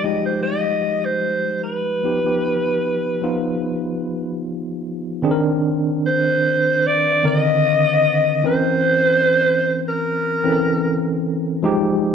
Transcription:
Already playing: F3 G3 G#3 D#4 G4
0.03 F3 G#3 D#4 G4 D#5
0.25 C5
0.43 D#5
1.05 C5
1.63 B4
2.04 F3 B3 D#4 G4
2.24 F3 B3 D#4 G4
3.22 F3 B3 D#4 F4
5.22 D#3 C4 D4 G#4
5.31 A#4
6.06 C5
6.87 D5
7.23 D3 D#3 C4 A#4 D#5
8.44 E3 C4 C#4 A#4 C5
9.88 A#4
10.44 E3 C4 C#4 A4
10.52 A#4
11.63 F3 G#3 D#4 G4

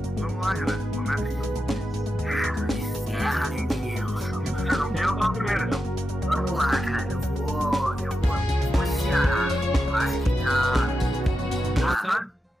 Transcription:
Already playing: C#3 F#3 A#3 C#4 F#4 A#4
0.04 F#1 F#3, closed hi-hat
0.17 G#1 G#2 D#3 G#3 B3 D#4 G#4 B4, closed hi-hat
0.29 G#2 C#4, closed hi-hat
0.42 G#1 G#4, closed hi-hat
0.55 F#1 G#3, closed hi-hat
0.67 G#1 G#3, snare, closed hi-hat
0.80 G#1 B3, closed hi-hat
0.92 G#1 G#3, closed hi-hat
1.05 G#1 G#3, closed hi-hat
1.17 B1 G#3, closed hi-hat
1.30 B1 C#4, closed hi-hat
1.43 B1 G#4, closed hi-hat
1.55 B1 G#3, closed hi-hat
1.68 G#1 G#3, snare, closed hi-hat
1.81 G#1 B3, closed hi-hat
1.94 G#1 G#3, closed hi-hat
2.06 G#1 G#3, closed hi-hat
2.19 D#2 G#3 F#4, closed hi-hat
2.31 D#2 C#4, closed hi-hat
2.44 D#2 G#4, closed hi-hat
2.57 D#2 G#3, closed hi-hat
2.69 G#1 G#3, snare, closed hi-hat
2.82 G#1 B3, closed hi-hat
2.95 G#1 G#3, closed hi-hat
3.06 G#1 G#3, closed hi-hat
3.20 D#2 G#3, closed hi-hat
3.31 D#2 C#4, closed hi-hat
3.44 D#2 G#4, closed hi-hat
3.57 D#2 G#3, closed hi-hat
3.70 G#1 G#3, snare, closed hi-hat
3.83 G#1 B3, closed hi-hat
3.95 G#1 G#3, closed hi-hat
4.08 G#1 G#3, closed hi-hat
4.20 F#1 C#3 F#3 A#3 C#4 F#4 A#4, closed hi-hat
4.33 F#2 A#3, closed hi-hat
4.46 F#1 F#4, closed hi-hat
4.58 C#2 F#3, closed hi-hat
4.71 F#1 F#3, snare, closed hi-hat
4.83 F#1 A#3, closed hi-hat
4.96 F#1 F#3, closed hi-hat
5.08 F#1 F#3, closed hi-hat
5.21 A#1 F#3, closed hi-hat
5.34 A#1 A#3, closed hi-hat
5.46 A#1 F#4, closed hi-hat
5.59 A#1 F#3, closed hi-hat
5.72 F#1 F#3, snare, closed hi-hat
5.84 F#1 A#3, closed hi-hat
5.97 F#1 F#3, closed hi-hat
6.09 F#1 F#3, closed hi-hat
6.22 C#2 F#3, closed hi-hat
6.35 C#2 A#3, closed hi-hat
6.47 C#2 F#4, closed hi-hat
6.60 C#2 F#3, closed hi-hat
6.72 F#1 F#3, snare, closed hi-hat
6.85 F#1 A#3, closed hi-hat
6.98 F#1 F#3, closed hi-hat
7.10 F#1 F#3, closed hi-hat
7.23 C#2 F#3, closed hi-hat
7.36 C#2 A#3, closed hi-hat
7.48 F#1 F#3, closed hi-hat
7.61 F#1 F#3, closed hi-hat
7.73 F#1 F#3, snare, closed hi-hat
7.86 F#1 F#3, closed hi-hat
7.98 F#1 F#3, closed hi-hat
8.11 F#1 F#4, closed hi-hat
8.23 C#2 C#3 F3 G#3 C#4 F4 G#4 C#5 G#5, kick, closed hi-hat, crash, tambourine, sub drop
8.36 G#1 F3, closed hi-hat, tambourine
8.49 C#2 C#4, closed hi-hat, tambourine
8.61 B1 C#3 C#4 F4 G#4 D#5, closed hi-hat, tambourine
8.74 C#2 C#3 A#4 A#5, kick, snare, clap, closed hi-hat, tambourine
8.87 C#2 F3, closed hi-hat
8.99 C#2 C#3 C#4 F4 G#4 B4 C#5 B5, closed hi-hat, tambourine
9.12 C#2 C#3, closed hi-hat, tambourine
9.24 F2 C#3 C#5 C#6, kick, closed hi-hat, tambourine
9.37 F2 F3, closed hi-hat, tambourine
9.49 F2 C#3 C#4 F4 G#4 C#5, closed hi-hat, tambourine
9.62 F2 C#3 C#4 F4 G#4 C#5, closed hi-hat, tambourine
9.74 C#2 C#3, kick, snare, clap, closed hi-hat, tambourine
9.87 C#2 F3, closed hi-hat
10.00 C#2 C#3 A#4 A#5, closed hi-hat, tambourine
10.13 C#2 C#3, closed hi-hat, tambourine
10.25 B1 B2 D#3 F#3 B3 C#4 D#4 F#4 B4 B5, kick, closed hi-hat, tambourine
10.37 F#1 F3, closed hi-hat, tambourine
10.50 F#1 B3, closed hi-hat, tambourine
10.63 F#1 B2 C#4 D#4 F#4 C#5, closed hi-hat, tambourine
10.75 B1 B2 G#4 G#5, kick, snare, clap, closed hi-hat, tambourine
10.88 B1 D#3, closed hi-hat
11.00 B1 B2 C#4 D#4 F#4 B4, kick, closed hi-hat, tambourine
11.13 B1 B2, closed hi-hat, tambourine
11.26 F#1 B2 F#4 F#5, kick, closed hi-hat, tambourine
11.38 F#1 F3, closed hi-hat, tambourine
11.51 F#1 B2 B3 C#4 D#4 F#4 B4, closed hi-hat, tambourine
11.64 F#1 B2 C#4 D#4 F#4 B4, closed hi-hat, tambourine
11.76 B1 B2, kick, snare, clap, closed hi-hat, tambourine
11.89 B1 D#3, snare, closed hi-hat, tambourine

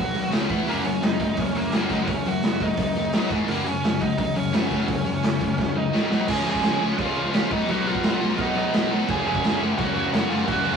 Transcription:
Already playing: B1 B2 F#3 F#4 F#5
0.14 D#2 B2 F#3, open hi-hat
0.31 C#2 C#3 G#3 C#4, snare, open hi-hat
0.49 E1 E3 B3 E4, kick, open hi-hat
0.67 F#1 F#3 A#3 C#4 A#4, open hi-hat
0.84 F#1 F#3 A#3 C#4 C#5, open hi-hat
1.01 F#1 F#3 A#3 D#4 D#5, snare, open hi-hat
1.20 F#3 A#3 D#4 D#5, kick, open hi-hat
1.37 F#1 F#3 A#3 C#4 C#5, kick, open hi-hat
1.55 F#1 F#3 A#3 A#4, open hi-hat
1.72 F#1 F#3 A#3 C#4, snare, open hi-hat
1.89 F#1 F#3 A#3 C#4 D#4 D#5, kick, open hi-hat
2.07 F#1 F#3 A#3 C#4 C#5, kick, open hi-hat
2.25 F#1 F#3 A#3 F#4 F#5, open hi-hat
2.43 F#1 F#3 A#3, snare, open hi-hat
2.60 F#1 F#3 A#3 D#4 D#5, kick, open hi-hat
2.77 F#1 F#3 A#3, kick, open hi-hat
2.95 F#1 F#3 A#3, open hi-hat
3.13 B1 B2 F#3 B3, snare, open hi-hat
3.30 G#1 G#2 D#3 G#3, kick, open hi-hat
3.48 F#1 F#2 C#3 F#3 A#3 A#4, open hi-hat
3.66 F#1 F#2 C#3 C#4 C#5, open hi-hat
3.83 F#1 F#2 C#3, snare, open hi-hat
4.01 F#2 C#3 D#4 D#5, kick, open hi-hat
4.18 F#1 F#2 C#3 D#4 D#5, kick, open hi-hat
4.35 F#1 F#2 C#3 C#4 C#5, open hi-hat
4.52 F#1 F#2 C#3 F#3, snare, open hi-hat
4.69 F#1 F#2 C#3 F#3, kick, open hi-hat
4.87 F#1 F#2 C#3, kick, open hi-hat
5.04 F#1 F#2 C#3, open hi-hat
5.23 F#1 F#2 C#3, snare, open hi-hat
5.40 F#1 F#2 C#3, kick, open hi-hat
5.57 F#1 F#2 C#3, kick, snare
5.75 F#1 F#2 C#3 D#4 D#5
5.92 G#1 G#2 D#3 G#3, snare
6.10 B1 B2 F#3 B3, snare
6.27 C#2 C#3 F3 G#3 C#4 G#4 G#5, kick, crash
6.45 C#2 C#3 F3 G#3 C#4
6.49 G#4 G#5
6.55 kick
6.62 C#2 C#3 F3 G#3 C#4, snare, crash
6.80 C#2 C#3 F3 G#3 C#4
6.98 C#2 C#3 F3 G#3 C#4 F4 F5, kick, crash
7.16 C#3 F3 G#3 C#4
7.33 C#2 C#3 F3 G#3 C#4 F4 F5, snare, crash
7.50 B1 B2 F#3 B3 D#4 D#5, kick
7.68 B1 B2 F#3 B3 D#4 F#4 F#5, crash
7.85 B2 F#3 B3 D#4 F4 F5
7.95 kick
8.03 B1 B2 F#3 B3 D#4, snare, crash
8.20 B1 B2 F#3 B3 D#4
8.38 B1 B2 F#3 B3 D#4 D#5, kick, crash
8.55 B2 F#3 B3 D#4 D#5
8.73 B1 B2 F#3 B3 D#4, snare, crash
8.91 B2 F#3 B3 D#4
9.08 F#1 F#2 C#3 F#3 A#3 C#4 G#4 G#5, kick, crash
9.26 F#1 F#2 C#3 F#3 A#3 C#4 G#4 G#5
9.35 kick
9.43 F#1 F#2 C#3 F#3 A#3 C#4, snare, crash
9.60 F#1 F#2 C#3 F#3 A#3 C#4
9.78 F#1 F#2 C#3 F#3 A#3 C#4 F#4 F#5, kick, crash
9.95 F#2 C#3 F#3 A#3 C#4
10.12 F#1 F#2 C#3 F#3 A#3 C#4 F#4 F#5, snare, crash
10.30 F#1 F#2 C#3 F#3 A#3 C#4 F4 F5
10.47 F#1 F#2 C#3 F#3 A#3 C#4 F#4 F#5, kick, crash
10.65 F#2 C#3 F#3 A#3 C#4
10.73 F4

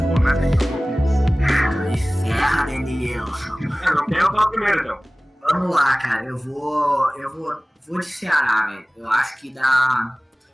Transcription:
Already playing: E2 C#4 B4 E5
0.16 F#1 E4 A4 F#5, kick
0.53 kick
0.61 snare
0.98 C#2
1.28 kick
1.50 snare
1.72 F#2
1.93 E5, kick
2.31 kick
2.38 F#1, snare
2.75 C#2
3.05 kick
3.27 snare
3.42 kick
3.71 C#4 F#5, kick
4.09 kick
4.16 A1, snare
4.53 E1
4.83 kick
5.05 snare
5.50 kick
5.86 kick
5.94 A1, snare
6.31 E1
6.61 kick
6.83 C#2, snare
6.97 kick
7.05 F#1

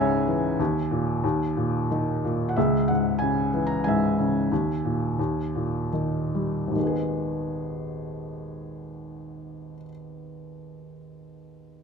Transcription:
Already playing: C#2 G#2 C#3 G#4 C#5 E5 F#5 G#5 A#5
0.28 E3
0.59 D#2
0.91 A#2
1.24 D#2
1.57 A#2
1.91 D#3
2.25 A#2
2.49 F#5
2.56 C#2 G#4 E5
2.88 G#2 F#5
3.19 C#3 G#5
3.54 E3
3.67 A#5
3.84 G#2 G#5
3.88 E5
4.19 C#3
4.52 D#2
4.85 A#2
5.19 D#2
5.55 A#2
5.93 D#3
6.35 G3
6.67 G#1 D#2
6.75 D#3 G#3
6.83 B3
6.87 G#4

